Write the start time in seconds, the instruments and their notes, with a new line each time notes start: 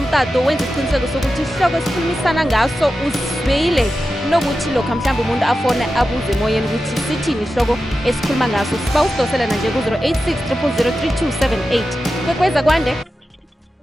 Already playing: picked electric bass E1, distorted electric guitar E3 G3 B3
0.09 distorted electric guitar B3 E4, lead electric guitar D5
0.13 distorted electric guitar G3
0.25 picked electric bass E2, distorted electric guitar E3 G3 B3, lead electric guitar E5
0.30 distorted electric guitar E4
0.44 snare
0.57 picked electric bass E1, distorted electric guitar E3 G3 B3, lead electric guitar E5, snare, ride bell
0.61 distorted electric guitar E4
0.74 distorted electric guitar G3 B3 E4, snare
0.89 picked electric bass C2, distorted electric guitar E3 G3 B3, lead electric guitar D5, kick
0.93 distorted electric guitar E4
1.06 distorted electric guitar G3 B3 E4
1.22 picked electric bass B1, distorted electric guitar B2 D#3 F#3 B3 D#4, lead electric guitar C#5, kick, ride bell
1.54 picked electric bass B1, distorted electric guitar D#3 F#3 B3 D#4, lead electric guitar B4, snare
1.86 picked electric bass B1, distorted electric guitar B2 D#3 F#3 B3 D#4, snare, ride bell
2.03 distorted electric guitar F#3 B3 D#4
2.17 picked electric bass B1, lead electric guitar D#5, muted distorted electric guitar stroke
2.50 picked electric bass B1, distorted electric guitar D#3 F#3 B3 D#4, lead electric guitar B4, kick, ride bell
2.66 distorted electric guitar F#3 B3 D#4
2.82 picked electric bass B1, distorted electric guitar D#3 F#3 B3 D#4
3.14 picked electric bass B1, distorted electric guitar B2 D#3 F#3 B3 D#4, snare, ride bell
3.30 distorted electric guitar F#3 B3 D#4, snare
3.45 picked electric bass B1, distorted electric guitar D#3 F#3 B3 D#4, kick
3.60 distorted electric guitar F#3 B3 D#4
3.76 picked electric bass G1, distorted electric guitar G2 D3 G3 B3 D4, lead electric guitar D5, kick, crash
4.08 picked electric bass G2, distorted electric guitar D3 G3 B3 D4
4.40 picked electric bass G1, distorted electric guitar G2 D3 G3 B3 D4, snare, ride bell
4.56 distorted electric guitar G3 B3 D4
4.73 picked electric bass G1, lead electric guitar B5, muted distorted electric guitar stroke
5.04 picked electric bass G1, distorted electric guitar D3 G3 B3 D4, lead electric guitar A5, kick, ride bell
5.20 distorted electric guitar G3 B3 D4, lead electric guitar G5
5.36 picked electric bass G2, distorted electric guitar D3 G3 B3 D4
5.68 picked electric bass G1, distorted electric guitar G2 D3 G3 B3 D4, lead electric guitar E5, snare, ride bell
5.84 distorted electric guitar G3 B3 D4, snare
6.00 picked electric bass C2, distorted electric guitar D3 G3 B3 D4, lead electric guitar D5, kick
6.15 distorted electric guitar G3 B3 D4
6.31 picked electric bass D2, distorted electric guitar D3 F3 A3 D4, kick, ride bell
6.64 picked electric bass D2, distorted electric guitar D3 F3 A3 D4, snare
6.95 picked electric bass D2, distorted electric guitar D3 F3 A3 D4, snare, ride bell
7.12 distorted electric guitar F3 A3 D4
7.28 picked electric bass D2, muted distorted electric guitar stroke
7.60 picked electric bass D2, distorted electric guitar D3 F3 A3 D4, kick, ride bell
7.76 distorted electric guitar F3 A3 D4
7.91 picked electric bass D2, distorted electric guitar D3 F3 A3 D4, kick
8.08 snare
8.23 picked electric bass D2, distorted electric guitar D3 F3 A3, snare, ride bell
8.27 distorted electric guitar D4
8.40 distorted electric guitar F3 A3 D4, snare
8.55 picked electric bass F2, distorted electric guitar D3 F3 A3, snare
8.59 distorted electric guitar D4
8.72 distorted electric guitar F3 A3 D4, snare
8.87 picked electric bass E1, distorted electric guitar E3 G3 B3 E4, lead electric guitar G5, kick, crash
9.19 picked electric bass E2, distorted electric guitar E3 G3 B3 E4
9.50 picked electric bass E1, distorted electric guitar E3 G3 B3, snare, ride bell
9.54 distorted electric guitar E4
9.67 distorted electric guitar G3 B3 E4
9.83 picked electric bass E1, lead electric guitar E5, muted distorted electric guitar stroke
10.14 picked electric bass E1, distorted electric guitar E3 G3 B3, lead electric guitar E5, kick, ride bell
10.18 distorted electric guitar E4
10.30 distorted electric guitar G3 B3 E4, lead electric guitar D5
10.47 picked electric bass E2, distorted electric guitar E3 G3 B3 E4, lead electric guitar E5
10.78 picked electric bass E1, distorted electric guitar E3 G3 B3 E4, lead electric guitar E5, snare, ride bell
10.94 distorted electric guitar G3 B3 E4, snare
11.09 picked electric bass A1, distorted electric guitar E3 G3 B3, lead electric guitar D5, kick
11.13 distorted electric guitar E4
11.26 distorted electric guitar G3 B3 E4
11.41 picked electric bass B1, distorted electric guitar B2 D#3 F#3 B3 D#4, lead electric guitar C#5, kick, ride bell
11.74 picked electric bass B1, distorted electric guitar D#3 F#3 B3 D#4, lead electric guitar B4, snare
12.05 picked electric bass B1, distorted electric guitar B2 D#3 F#3 B3 D#4, snare, ride bell
12.20 distorted electric guitar F#3 B3 D#4
12.37 picked electric bass B1, lead electric guitar D#5, muted distorted electric guitar stroke
12.69 picked electric bass B1, distorted electric guitar D#3 F#3 B3 D#4, lead electric guitar B4, kick, ride bell
12.85 distorted electric guitar F#3 B3 D#4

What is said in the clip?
umtato wenze isiqiniseko sokuthi ihloko esikhulumisana ngaso usizweyile nokuthi lokha mhlawumbe umuntu afone abuze emoyeni ukuthi sithini ihloko esikhuluma ngaso siba usidosela nje ku-086 3278 kwekweza kwande?